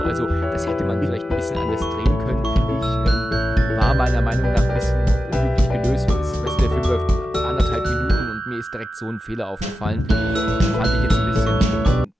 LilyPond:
<<
  \new Staff \with { instrumentName = "Glockenspiel" } { \time 4/4 \key a \mixolydian \tempo 4 = 119 e'''8 r2 r8 b''8 cis'''8~ | cis'''8. cis'''8. e'''8 fis'''8 g'''8 a'''8 g'''8~ | g'''8 r2. r8 | d'''8. cis'''8. d'''4 e'''8 e'''8 fis'''8 |
g'''2. r4 | fis'''8 e'''4 fis'''8 e'''8. cis'''8. d'''8 | }
  \new Staff \with { instrumentName = "Grand piano" } { \time 4/4 \key a \mixolydian <e' g' b'>8 r16 <e' g' cis''>16 r16 <e' g' b'>4 r16 <e' g' b'>8 r16 <e' g' a'>8 r16 | <e' a' cis''>8 r16 <e' a' e''>16 r16 <e' a' cis''>4 r16 <e' a' cis''>8 r16 <e' a' cis''>16 <g' b' d''>8~ | <g' b' d''>8 r16 <g' b' d''>16 r16 <g' bes' b' d''>4 r16 <g' b' e''>8 r16 <g' b' d''>8 r16 | <fis' a' d''>8 r16 <fis' a' d''>16 r16 <fis' a' e''>4 r16 <fis' a' d''>8 r16 <fis' a' d''>8 r16 |
r1 | <e' a' cis''>16 r16 <e' a' b'>8 r16 <e' a' b'>8 r16 <e' a' cis''>16 r16 <e' a' cis''>8 r16 <e' a' cis''>16 <g' b' d''>8 | }
  \new Staff \with { instrumentName = "Grand piano" } { \clef bass \time 4/4 \key a \mixolydian e4. r2 r8 | a,4. r2 b,8~ | b,4 r2. | d4. r2 r8 |
r1 | a,4. r2 b,8 | }
  \new Staff \with { instrumentName = "Clean electric guitar" } { \time 4/4 \key a \mixolydian r1 | r1 | r1 | r1 |
r1 | <a e' a' cis''>8. <e' a' cis''>8. <a e' a' cis''>8 <a e' a' cis''>4 <a e' a' cis''>8 <b d' g' d''>8 | }
  \new Staff \with { instrumentName = "Upright bass" } { \clef bass \time 4/4 \key a \mixolydian e,8 e,8 e,8 fis,8. r16 e,8 e,8 e,8 | a,,8 a,,8 a,,8 b,,8. r16 a,,8 a,,8 b,,8~ | b,,8 b,,8 b,,8 b,,8. r16 b,,8 b,,8 b,,8 | d,8 d,8 d,8 e,8. r16 d,8 d,8 d,8 |
r1 | a,,8 r16 a,,16 a,,8 a,,8 a,,8 a,,8 a,,8 b,,8 | }
  \new DrumStaff \with { instrumentName = "Drums" } \drummode { \time 4/4 r4 r4 r4 r4 | bd4 bd4 bd4 bd8 bd8 | hh8 hh8 <hh bd>8 hh8 <hh bd>8 hh8 <hh bd>8 hh8 | <hh bd>8 hh8 <hh bd>8 hh8 <hh bd>8 hh8 <hh bd>16 hh16 hh8 |
<cymc bd>4 r4 r4 sn8 toml16 tomfh16 | <cymc bd>8 hh16 hh16 <hh bd sn>8 hh16 tomfh16 <hh bd>8 <hh tomfh>8 <hh bd sn>16 tomfh16 <hh bd tomfh>8 | }
>>